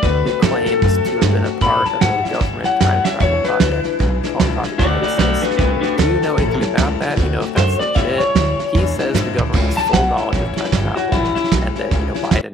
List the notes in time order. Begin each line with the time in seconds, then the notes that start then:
0.03 D2 D3 A3 C4 F#4 B4, kick, snare
0.26 A3 C4 F#4 B4, snare
0.42 A2 D3 A3 C4 F#4 A4, snare, hi-hat pedal
0.65 A3 C4 F#4 A4, muted upright bass stroke, snare
0.82 F#2 D3 A3 C4 F#4, kick, snare
1.05 A3 C4 F#4, snare
1.21 G2 D3 A3 C4 F#4, snare, hi-hat pedal
1.44 A3 C4 F#4, muted upright bass stroke, snare
1.61 A2 E3 G3 C#4 E4 B5, kick, snare
1.84 G3 C#4 E4 A5, muted upright bass stroke, snare
2.01 G#2 A2 E3 G3 C#4 E4 F#5, snare, hi-hat pedal
2.24 G3 C#4 E4 E5, muted upright bass stroke, snare
2.33 snare
2.40 G2 E3 G3 C#4 E4, kick, snare
2.63 G3 C#4 E4 F#5, muted upright bass stroke, snare
2.80 F#2 A2 E3 G3 C#4 E4 F#5, snare, hi-hat pedal
3.04 G3 C#4 E4 E5, muted upright bass stroke, snare
3.20 E2 B2 E3 G#3 D4 E4 C#5, kick, snare
3.44 E3 G#3 D4 E4 B4, snare
3.60 D2 E2 B2 E3 G#3 D4 E4, snare, hi-hat pedal
3.83 E3 G#3 D4 E4, snare
3.99 B1 E3 G#3 D4 E4, kick, snare
4.23 E3 G#3 D4 E4, snare
4.40 C#2 E2 B2 E3 G#3 D4 E4, snare, hi-hat pedal
4.63 E3 G#3 D4 E4, muted upright bass stroke, snare
4.78 D2 D3 A3 F#4 D5, kick, snare
4.82 C4 F#4
5.02 C4 F#4 D5, muted upright bass stroke, snare
5.07 A3
5.18 B1 D3 A3 C4 F#4 D5, snare, hi-hat pedal
5.42 C4 D4 F#4 B4, muted upright bass stroke, snare
5.46 A3
5.51 snare
5.57 C2 D3 A3 C4 D4 F#4 B4, kick, snare
5.81 A3 C4 D4 F#4 B4, muted upright bass stroke, snare
5.98 D2 D3 A3 C4 F#4 A4, snare, hi-hat pedal
6.22 A3 C4 F#4, snare
6.37 A1 A2 E3 G3 C#4 E4, kick, snare
6.61 G3 C#4 E4, muted upright bass stroke, snare
6.77 C#2 A2 E3 G3 C#4 E4, snare, hi-hat pedal
7.00 G3 C#4 E4, muted upright bass stroke, snare
7.10 snare
7.16 D2 D3 A3 C4 F#4, kick, snare
7.40 A3 C4 F#4, muted upright bass stroke, snare
7.56 F#2 D3 A3 C4 F#4 C5, snare, hi-hat pedal
7.79 A3 C4 F#4 D5, muted upright bass stroke, snare
7.94 A2 E3 G3 C#4 E4 E5, kick, snare
8.18 G3 C#4 E4 C#5, muted upright bass stroke, snare
8.35 D2 A2 E3 G3 C#4 E4, snare, hi-hat pedal
8.58 G3 C#4 E4, muted upright bass stroke, snare
8.75 E2 E3 G#3 D4 E4, kick, snare
8.99 E3 G#3 D4 E4, muted upright bass stroke, snare
9.14 E2 G#2 B2 E3 G#3 D4 E4, snare, hi-hat pedal
9.37 E3 G#3 D4 E4, muted upright bass stroke, floor tom
9.53 C#2 A2 E3 G3 C#4 E4, kick, snare, crash
9.77 G3 C#4 E4 A5, snare
9.86 snare
9.93 B1 A2 E3 G3 C#4 E4 F#5, kick, snare, hi-hat pedal
10.16 G3 C#4 E4 E5, muted upright bass stroke, snare
10.32 A1 E3 G3 C#4 E4 C#5, kick, snare
10.56 G3 C#4 E4 B4, snare
10.64 snare
10.71 G1 A2 E3 G3 C#4 E4 A4, kick, snare, hi-hat pedal
10.95 G3 C#4 E4 F#4, muted upright bass stroke, snare
11.12 A1 A2 E3 G3 C#4 E4, kick, snare
11.25 snare
11.35 G3 C#4 E4, muted upright bass stroke, snare
11.44 snare
11.51 B1 A2 E3 G3 C#4 E4, kick, snare, hi-hat pedal
11.75 G3 C#4 E4, snare
11.91 C#2 E3 G3 C#4 E4, kick, snare
12.14 G3 C#4 E4, snare
12.23 snare
12.31 D2 A2 E3 G3 C#4 E4, kick, snare, hi-hat pedal